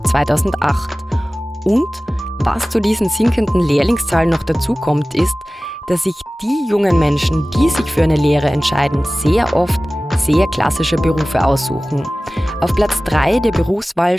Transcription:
<<
  \new Staff \with { instrumentName = "Celesta" } { \time 4/4 \key d \minor \tempo 4 = 140 c'''4 d'''8 c'''4 bes''8 a''4 | c'''4 d'''8 c'''4 bes''8 a''4 | c'''4 d'''8 c'''4 bes''8 a''4 | c'''4 d'''8 c'''4 bes''8 a''4 |
c'''4 d'''8 c'''4 bes''8 a''4 | c'''4 d'''8 c'''4 bes''8 a''4 | c'''4 d'''8 c'''4 bes''8 a''4 | c'''4 d'''8 c'''4 bes''8 a''4 | }
  \new Staff \with { instrumentName = "Analog synth pad" } { \time 4/4 \key d \minor r1 | r1 | r1 | r1 |
<d a f'>1~ | <d a f'>1 | <c g e'>1 | <a c''>1 | }
  \new Staff \with { instrumentName = "Brass ensemble" } { \clef bass \time 4/4 \key d \minor r1 | r1 | r1 | r1 |
<a,, f, d>16 r4 r16 <a,, f, d>8. r4. r16 | r1 | <c, g, e>16 r4 r16 <c, g, e>8. r4. r16 | r1 | }
  \new Staff \with { instrumentName = "808-style bass" } { \clef bass \time 4/4 \key d \minor d,8. d,8 f,16 d,4 d,4.~ | d,8. c,8. d,2 d,8 | c,8 c16 c,8. c,4 c4. | r1 |
d,8. d,8 f,16 d,4 d,4.~ | d,8. c,8. d,4 d,8. d16 d,8 | c,8 c16 c,8. c,4 c4. | r8. a,,8 e,16 g,,4 a,,4 a,8 | }
  \new DrumStaff \with { instrumentName = "Drums" } \drummode { \time 4/4 <hh bd>8 hh16 bd16 hh8 <hh bd>8 <hc hh>8 <hh bd>8 \tuplet 3/2 { hh16 r16 r16 hh16 hh16 hh16 } | hh8 hh16 bd16 hh8 <hh bd>8 <hc hh>8 hh8 hh8 <hc hh bd>8 | <hh bd>8 hh16 bd16 hh8 <hh bd>8 <hc hh>8 <hh bd>8 \tuplet 3/2 { hh16 r16 r16 hh16 hh16 hh16 } | <bd sn>4 r4 r4 r4 |
<cymc hh bd>8 hh16 bd16 hh8 <hh bd>8 <hc hh>8 <hh bd>8 \tuplet 3/2 { hh16 r16 r16 hh16 hh16 hh16 } | hh8 hh16 bd16 hh8 <hh bd>8 <hc hh>8 <hh bd>8 hh8 <hc hh bd>8 | <hh bd>8 hh16 bd16 hh8 <hh bd>8 <hc hh>8 <hh bd>8 \tuplet 3/2 { hh16 r16 r16 hh16 hh16 hh16 } | hh8 hh16 bd16 <hc hh>8 <hh bd>32 hh32 hh32 hh32 <hc hh>8 <hh bd>8 hh8 <hc hh bd>8 | }
>>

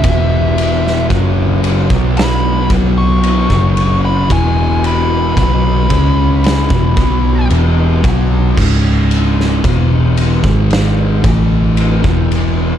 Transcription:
<<
  \new Staff \with { instrumentName = "Lead electric guitar" } { \time 4/4 \key cis \minor \tempo 4 = 56 e''4 r4 b''8 r16 cis'''4 b''16 | gis''8 b''8 b''2 r4 | r1 | }
  \new Staff \with { instrumentName = "Distorted electric guitar" } { \clef bass \time 4/4 \key cis \minor <e, b, e>4 <fis, cis fis>8. <b, fis b>8. <b, fis b>8. <fis, cis fis>8. | <e, b, e>4 <b, fis b>8 <cis gis cis'>8. <e, b,>16 <b, fis b>8 <e, b, e>8 <b, fis b>8 | <cis, gis, cis>4 <e, b, e>8. <gis, dis gis>8. <a, e a>8. <e, b, e>8. | }
  \new Staff \with { instrumentName = "Distorted electric guitar" } { \clef bass \time 4/4 \key cis \minor <e, b, e>4 <fis, cis fis>8. <b, fis b>8. <b, fis b>8. <fis, cis fis>8. | <e, b, e>4 <b, fis b>8 <cis gis cis'>8. <e, b,>16 <b, fis b>8 <e, b, e>8 <b, fis b>8 | <cis, gis, cis>4 <e, b, e>8. <gis, dis gis>8. <a, e a>8. <e, b, e>8. | }
  \new Staff \with { instrumentName = "Distorted electric guitar" } { \clef bass \time 4/4 \key cis \minor <e, b, e>4 <fis, cis fis>8. <b, fis b>8. <b, fis b>8. <fis, cis fis>8. | <e, b, e>4 <b, fis b>8 <cis gis cis'>8. <e, b,>16 <b, fis b>8 <e, b, e>8 <b, fis b>8 | r1 | }
  \new Staff \with { instrumentName = "Picked electric bass" } { \clef bass \time 4/4 \key cis \minor e,,4 fis,,8. b,,8. b,,8. fis,,8. | e,,4 b,,8 cis,8. e,,16 b,,8 e,,8 b,,8 | cis,,4 e,,8. gis,,8. a,,8. e,,8. | }
  \new DrumStaff \with { instrumentName = "Drums" } \drummode { \time 4/4 <bd cymr>8 cymr16 sn16 <bd cymr>8 cymr16 bd16 <cymr sn>8 <bd cymr>8 cymr16 bd16 cymr8 | <bd cymr>8 cymr8 <bd cymr>8 <bd cymr>8 <cymr sn>16 bd16 <bd cymr>8 cymr8 <bd cymr>8 | <cymc bd>8 cymr16 sn16 <bd cymr>8 cymr16 bd16 <cymr sn>8 <bd cymr>8 cymr16 bd16 cymr8 | }
>>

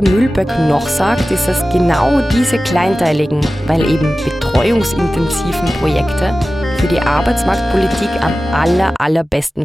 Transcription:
<<
  \new Staff \with { instrumentName = "Grand piano" } { \time 12/8 \key bes \mixolydian \tempo 4. = 54 << { r1. | r1 r4 f''16 g''16 aes''8 | } \\ { <d' aes' c''>8 <d' aes' c''>8 <d' aes' bes'>8 <d' aes' c''>8 <d' aes' c''>8 <d' aes' c''>8 <d' aes' c''>8 <d' aes' c''>8 <d' aes' d''>8 <d' aes' c''>8 <d' aes' c''>8 <d' aes' c''>8 | <ees' g' aes'>8 <ees' g' aes'>8 <ees' g' aes'>8 <ees' g' aes'>8 <ees' g' aes'>8 <ees' g' aes'>8 <d' aes' c''>8 <d' aes' c''>8 <d' aes' c''>8 <d' aes' c''>8 <d' aes' c''>8 <d' aes' c''>8 | } >> }
  \new Staff \with { instrumentName = "Tenor saxophone" } { \time 12/8 \key bes \mixolydian r8 bes8 d'4 f'8 d'8 c'8 bes8 r4 c''16 d''16 c''16 bes'16 | c''16 bes'16 g'16 bes'16 g'16 f'16 g'16 f'16 d'16 f'16 d'16 c'16 d'8 bes2~ bes8 | }
  \new Staff \with { instrumentName = "Tonewheel organ" } { \time 12/8 \key bes \mixolydian <c' d' aes'>1. | <aes ees' g'>2. <c' d' aes'>2. | }
  \new Staff \with { instrumentName = "Clean electric guitar" } { \time 12/8 \key bes \mixolydian <bes, aes c' d'>8 r4 <aes c' d'>8 r4 <bes, aes c' d'>8 <aes c' d'>8 r8 <aes c' d'>8 <bes, aes c' d'>8 r8 | <f c' ees' aes'>8 r4 <c' ees' aes'>8 r4 <bes, aes c' d'>8 <aes c' d'>8 r8 <aes c' d'>8 <bes, aes c' d'>8 r8 | }
  \new Staff \with { instrumentName = "Upright bass" } { \clef bass \time 12/8 \key bes \mixolydian f,,4. bes,,4. aes,,4. g,,4. | f,,4. c,4. bes,,4. d,4. | }
  \new DrumStaff \with { instrumentName = "Drums" } \drummode { \time 12/8 <hh bd>4 hh8 <hh sn>4 hh8 <hh bd>4 hh8 <hh sn>4 hh8 | <hh bd>4 hh8 <hh sn>4 <hh bd>8 <hh bd>4 hh8 <hh sn>4 <hh sn>8 | }
>>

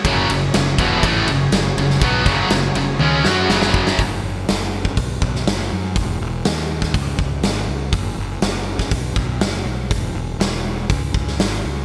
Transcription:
<<
  \new Staff \with { instrumentName = "Tonewheel organ" } { \time 4/4 \key b \major \tempo 4 = 122 <fis cis' gis'>1~ | <fis cis' gis'>1 | r1 | r1 |
r1 | r1 | }
  \new Staff \with { instrumentName = "Distorted electric guitar" } { \clef bass \time 4/4 \key b \major <fis, cis fis>8 <fis, cis>8 <fis, cis>8 <e, b, e>8 <a, e a>8 <fis, cis>8 <fis, cis>8 <fis, cis>8 | <b, fis b>8 <fis, cis fis>8 <fis, cis>8 <fis, cis>8 <cis gis cis'>8 <fis cis' fis'>8 <fis, cis fis>4 | r1 | r1 |
r1 | r1 | }
  \new Staff \with { instrumentName = "Distorted electric guitar" } { \clef bass \time 4/4 \key b \major <fis, cis fis>8 <fis, cis>8 <fis, cis>8 <e, b, e>8 <a, e a>8 <fis, cis>8 <fis, cis>8 <fis, cis>8 | <b, fis b>8 <fis, cis fis>8 <fis, cis>8 <fis, cis>8 <cis gis cis'>8 <fis cis' fis'>8 <fis, cis fis>4 | r1 | r1 |
r1 | r1 | }
  \new Staff \with { instrumentName = "Distorted electric guitar" } { \clef bass \time 4/4 \key b \major <fis, cis fis>8 <fis, cis>8 <fis, cis>8 <e, b, e>8 <a, e a>8 <fis, cis>8 <fis, cis>8 <fis, cis>8 | <b, fis b>8 <fis, cis fis>8 <fis, cis>8 <fis, cis>8 <cis gis cis'>8 <fis cis' fis'>8 <fis, cis fis>4 | r1 | r1 |
r1 | r1 | }
  \new Staff \with { instrumentName = "Fingered electric bass" } { \clef bass \time 4/4 \key b \major fis,,8 fis,,8 fis,,8 e,,8 a,,8 fis,,8 fis,,8 fis,,8 | b,,8 fis,,8 fis,,8 fis,,8 cis,8 fis,8 fis,,4 | fis,,8 fis,,8 fis,,4 b,,8 b,,8 fis,,8 fis,8 | e,,8 e,,8 dis,4 cis,8 cis,8 gis,,8 cis,8 |
fis,,8 fis,,8 fis,,4 b,,8 b,,8 fis,,8 b,,8 | e,,8 e,,8 e,,4 cis,8 cis,8 gis,,8 cis,8 | }
  \new DrumStaff \with { instrumentName = "Drums" } \drummode { \time 4/4 <bd cymr>8 cymr8 <cymr sn>8 <bd cymr>8 <bd cymr>8 cymr8 <cymr sn>8 cymr16 sn16 | <bd cymr>8 <bd cymr sn>8 <cymr sn>8 cymr8 tommh8 sn8 sn16 sn16 bd16 sn16 | <hho bd>4 <hho sn>8. bd16 <hho bd>8 bd16 sn16 <hho sn>4 | <hho bd>4 <hho sn>8. <bd sn>16 <hho bd>8 bd8 <hho sn>4 |
<hho bd>4 <hho sn>8. <bd sn>16 <hho bd>8 bd8 <hho sn>4 | <hho bd>4 <hho sn>4 <hho bd>8 bd16 sn16 <hho sn>4 | }
>>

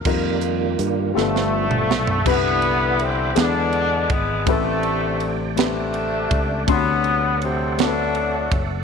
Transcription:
<<
  \new Staff \with { instrumentName = "Tonewheel organ" } { \time 6/8 \key f \mixolydian \tempo 4. = 54 r2. | \key c \major <b' b''>4. gis''4. | g''2. | <a' fis''>2. | }
  \new Staff \with { instrumentName = "Tonewheel organ" } { \time 6/8 \key f \mixolydian <ees g bes>4. <f a b>8 r4 | \key c \major <e'' d'''>2. | d''2.~ | d''2. | }
  \new Staff \with { instrumentName = "Grand piano" } { \time 6/8 \key f \mixolydian <g ees' f' bes'>4 r8 <g a b f' a'>4 r8 | \key c \major <g b d' e' b'>4 r8 <gis b d' e' bes' b'>4 r8 | <a c' d' g' b'>4 r8 <a c' d' g' b'>4 r8 | <c a d' fis' c'''>4 r8 <a c' d' fis' a' b'>4 r8 | }
  \new Staff \with { instrumentName = "Grand piano" } { \clef bass \time 6/8 \key f \mixolydian r4. g,4. | \key c \major c4. e4. | a,4. r4. | d4. r4. | }
  \new Staff \with { instrumentName = "French horn section" } { \time 6/8 \key f \mixolydian << { <g f'>2. | \key c \major r2. | r2. | r2. | } \\ { <bes ees'>4. <a b>4. | r2. | r2. | r2. | } >> }
  \new Staff \with { instrumentName = "Horn section" } { \clef bass \time 6/8 \key f \mixolydian << { r4. a4. | \key c \major b4 <c c'>8 <d d'>4 b8 | a4 r8 <d a>4. | b4 <c c'>8 <d d'>4 r8 | } \\ { r4. <d f>4. | <d e>4. <gis b>4. | <c d>4. <c d'>4. | fis4. <fis a>4. | } >> }
  \new Staff \with { instrumentName = "Fingered electric bass" } { \clef bass \time 6/8 \key f \mixolydian f,4 g,8 g,,4 b,,8 | \key c \major c,4. e,4 gis,,8 | a,,2~ a,,8 des,8 | d,2~ d,8 fis,,8 | }
  \new DrumStaff \with { instrumentName = "Drums" } \drummode { \time 6/8 <cymc bd>8 hh8 hh8 sn16 sn8 toml16 sn16 tomfh16 | <cymc bd>8 cymr8 cymr8 <cymr sn>8 cymr8 <bd cymr>8 | <bd cymr>8 cymr8 cymr8 <cymr sn>8 cymr8 <bd cymr>8 | <bd cymr>8 cymr8 cymr8 <cymr sn>8 cymr8 <bd cymr>8 | }
>>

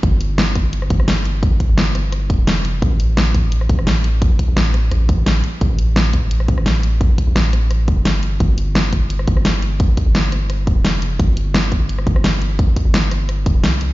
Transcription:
<<
  \new Staff \with { instrumentName = "808-style bass" } { \clef bass \time 4/4 \key a \phrygian \tempo 4 = 172 g,,2~ g,,8 g,,4.~ | g,,16 r8 g,,4.~ g,,16 d,,8 f,,4 | a,,2~ a,,8 a,,4.~ | a,,16 r8 a,,4~ a,,16 a,,4. r8 |
a,,2~ a,,8 a,,4.~ | a,,16 r8 a,,4.~ a,,16 e,,8 g,,4 | g,,2~ g,,8 g,,4.~ | g,,16 r8 g,,4.~ g,,16 d,,8 f,,4 |
g,,2~ g,,8 g,,4.~ | g,,16 r8 g,,4.~ g,,16 d,,8 c,4 | }
  \new DrumStaff \with { instrumentName = "Drums" } \drummode { \time 4/4 <hh bd>8 hh8 <hh sn>8 <hh bd>8 hh16 ss16 <hh bd>16 ss16 <hh sn>8 hh8 | <hh bd>8 <hh bd>8 <hh sn>8 <hh ss>8 <hh ss>8 <hh bd>8 <hh sn>8 hh8 | <hh bd>8 hh8 <hh sn>8 <hh bd>8 hh16 ss16 <hh bd>16 ss16 <hh sn>8 hh8 | <hh bd>8 <hh bd>8 <hh sn>8 <hh ss>8 <hh ss>8 <hh bd>8 <hh sn>8 hh8 |
<hh bd>8 hh8 <hh sn>8 <hh bd>8 hh16 ss16 <hh bd>16 ss16 <hh sn>8 hh8 | <hh bd>8 <hh bd>8 <hh sn>8 <hh ss>8 <hh ss>8 <hh bd>8 <hh sn>8 hh8 | <hh bd>8 hh8 <hh sn>8 <hh bd>8 hh16 ss16 <hh bd>16 ss16 <hh sn>8 hh8 | <hh bd>8 <hh bd>8 <hh sn>8 <hh ss>8 <hh ss>8 <hh bd>8 <hh sn>8 hh8 |
<hh bd>8 hh8 <hh sn>8 <hh bd>8 hh16 ss16 <hh bd>16 ss16 <hh sn>8 hh8 | <hh bd>8 <hh bd>8 <hh sn>8 <hh ss>8 <hh ss>8 <hh bd>8 <hh sn>8 hh8 | }
>>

